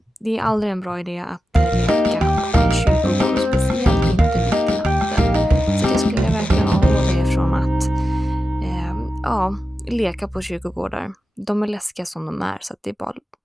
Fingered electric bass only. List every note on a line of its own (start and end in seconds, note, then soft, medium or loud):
1.55 1.62 D#2 loud
1.72 1.85 A#1 medium
2.21 2.34 D#2 medium
2.54 2.81 A#1 medium
2.87 2.94 C2 loud
3.04 3.17 G2 medium
3.53 3.66 C2 medium
3.86 4.12 A#1 medium
4.19 4.25 D#2 loud
4.35 4.48 A#1 medium
4.85 4.98 D#2 medium
5.18 5.44 A#1 medium
5.51 5.57 C2 loud
5.67 5.81 G2 medium
6.17 6.30 C2 medium
6.50 6.77 G2 medium
6.83 10.94 C2 medium